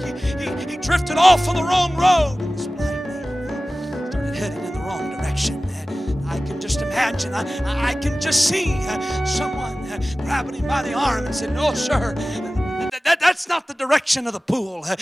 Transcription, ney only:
0, 0, Header, 1, 2, 480
1, 0, Start_track
1, 0, Tempo, 433526
1, 929, Time_signature, 9, 3, 24, 8
1, 14280, End_track
2, 0, Start_track
2, 0, Title_t, "Ney"
2, 0, Program_c, 0, 77
2, 0, Note_on_c, 0, 71, 81
2, 202, Note_on_c, 0, 74, 55
2, 218, Note_off_c, 0, 71, 0
2, 227, Note_on_c, 0, 73, 95
2, 243, Note_off_c, 0, 74, 0
2, 499, Note_on_c, 0, 71, 88
2, 516, Note_off_c, 0, 73, 0
2, 708, Note_on_c, 0, 74, 94
2, 725, Note_off_c, 0, 71, 0
2, 850, Note_off_c, 0, 74, 0
2, 857, Note_on_c, 0, 78, 61
2, 948, Note_on_c, 0, 77, 127
2, 965, Note_off_c, 0, 78, 0
2, 2413, Note_off_c, 0, 77, 0
2, 3072, Note_on_c, 0, 74, 115
2, 3374, Note_on_c, 0, 73, 82
2, 3391, Note_off_c, 0, 74, 0
2, 3579, Note_on_c, 0, 71, 83
2, 3596, Note_off_c, 0, 73, 0
2, 3859, Note_on_c, 0, 73, 88
2, 3876, Note_off_c, 0, 71, 0
2, 4097, Note_on_c, 0, 74, 84
2, 4113, Note_off_c, 0, 73, 0
2, 4354, Note_on_c, 0, 71, 84
2, 4370, Note_off_c, 0, 74, 0
2, 4559, Note_on_c, 0, 73, 90
2, 4575, Note_off_c, 0, 71, 0
2, 4808, Note_on_c, 0, 74, 86
2, 4825, Note_off_c, 0, 73, 0
2, 5016, Note_on_c, 0, 77, 89
2, 5033, Note_off_c, 0, 74, 0
2, 5257, Note_on_c, 0, 78, 114
2, 5274, Note_off_c, 0, 77, 0
2, 6014, Note_off_c, 0, 78, 0
2, 7460, Note_on_c, 0, 74, 113
2, 7723, Note_on_c, 0, 73, 87
2, 7739, Note_off_c, 0, 74, 0
2, 7943, Note_on_c, 0, 71, 88
2, 7959, Note_off_c, 0, 73, 0
2, 8225, Note_on_c, 0, 73, 99
2, 8242, Note_off_c, 0, 71, 0
2, 8930, Note_on_c, 0, 74, 103
2, 8947, Note_off_c, 0, 73, 0
2, 9394, Note_on_c, 0, 77, 81
2, 9411, Note_off_c, 0, 74, 0
2, 9593, Note_off_c, 0, 77, 0
2, 9606, Note_on_c, 0, 78, 127
2, 11273, Note_off_c, 0, 78, 0
2, 11755, Note_on_c, 0, 74, 99
2, 12035, Note_on_c, 0, 73, 82
2, 12052, Note_off_c, 0, 74, 0
2, 12231, Note_on_c, 0, 71, 84
2, 12247, Note_off_c, 0, 73, 0
2, 12494, Note_on_c, 0, 73, 80
2, 12511, Note_off_c, 0, 71, 0
2, 12752, Note_on_c, 0, 74, 94
2, 12769, Note_off_c, 0, 73, 0
2, 13027, Note_on_c, 0, 71, 82
2, 13043, Note_off_c, 0, 74, 0
2, 13238, Note_on_c, 0, 73, 94
2, 13255, Note_off_c, 0, 71, 0
2, 13462, Note_off_c, 0, 73, 0
2, 13469, Note_on_c, 0, 74, 92
2, 13658, Note_on_c, 0, 77, 89
2, 13675, Note_off_c, 0, 74, 0
2, 13884, Note_off_c, 0, 77, 0
2, 13898, Note_on_c, 0, 78, 127
2, 14280, Note_off_c, 0, 78, 0
2, 14280, End_track
0, 0, End_of_file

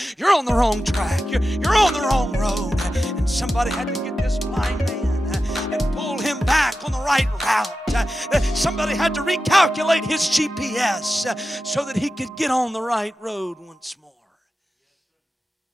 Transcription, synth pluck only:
0, 0, Header, 1, 2, 480
1, 0, Start_track
1, 0, Key_signature, -4, "minor"
1, 0, Tempo, 461538
1, 512, Time_signature, 4, 2, 24, 8
1, 14478, End_track
2, 0, Start_track
2, 0, Title_t, "Synth pluck"
2, 0, Program_c, 0, 84
2, 511, Note_on_c, 0, 75, 92
2, 725, Note_off_c, 0, 75, 0
2, 1150, Note_on_c, 0, 73, 88
2, 1249, Note_off_c, 0, 73, 0
2, 2110, Note_on_c, 0, 75, 90
2, 2297, Note_off_c, 0, 75, 0
2, 2430, Note_on_c, 0, 73, 93
2, 2644, Note_off_c, 0, 73, 0
2, 3069, Note_on_c, 0, 72, 86
2, 3169, Note_off_c, 0, 72, 0
2, 4028, Note_on_c, 0, 73, 89
2, 4217, Note_off_c, 0, 73, 0
2, 4350, Note_on_c, 0, 75, 96
2, 4564, Note_off_c, 0, 75, 0
2, 4987, Note_on_c, 0, 73, 89
2, 5088, Note_off_c, 0, 73, 0
2, 5947, Note_on_c, 0, 75, 90
2, 6136, Note_off_c, 0, 75, 0
2, 8190, Note_on_c, 0, 77, 89
2, 8354, Note_off_c, 0, 77, 0
2, 8670, Note_on_c, 0, 77, 93
2, 12831, Note_off_c, 0, 77, 0
2, 14478, End_track
0, 0, End_of_file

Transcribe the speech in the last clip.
You're on the wrong track. You're, you're on the wrong road. And somebody had to get this blind man uh, and pull him back on the right route. Uh, somebody had to recalculate his GPS uh, so that he could get on the right road once more.